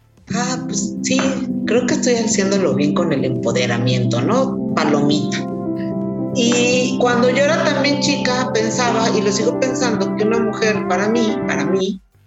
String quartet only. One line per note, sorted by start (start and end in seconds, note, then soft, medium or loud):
0.29 11.80 C3 medium
0.52 8.87 A3 medium
1.15 5.99 E5 medium
1.84 6.09 G4 medium
5.83 10.58 D4 medium
5.93 10.39 A4 medium
9.03 11.80 E5 medium
9.15 11.80 G3 medium
9.66 11.80 G4 medium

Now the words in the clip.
Ah, pues sí, creo que estoy haciéndolo bien con el empoderamiento, ¿no? Palomita. Y cuando yo era también chica, pensaba, y lo sigo pensando, que una mujer para mí, para mí,